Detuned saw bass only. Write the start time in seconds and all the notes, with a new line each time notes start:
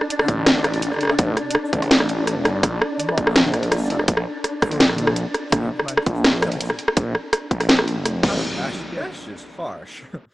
0.28 A1
1.19 A1
1.73 A1
2.36 E1
2.45 G1
2.63 A#1
3.18 A#1
3.81 F1
4.08 A#1
4.62 A#1
5.52 A#1
6.07 A#1
6.97 A#1
7.51 A#1
7.96 F1
8.23 A1